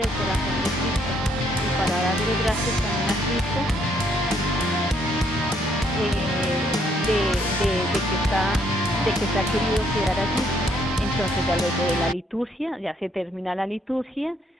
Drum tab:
CC |--------|x-------|--------|x-------|
RD |xxxxxxxx|-xxxxxxx|xxxxxxxx|-xxxxxxx|
SD |--o---o-|--o---o-|--o---o-|--o---o-|
BD |oo-oo---|oo-oo---|oo-oo---|oo-oo---|

CC |--------|
RD |xxxxxxxx|
SD |--o---o-|
BD |oo-oo---|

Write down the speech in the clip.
el corazón de Cristo y para darle gracias también a Cristo eh, de, de, que está, de que se ha querido quedar allí. Entonces ya luego de la liturgia, ya se termina la liturgia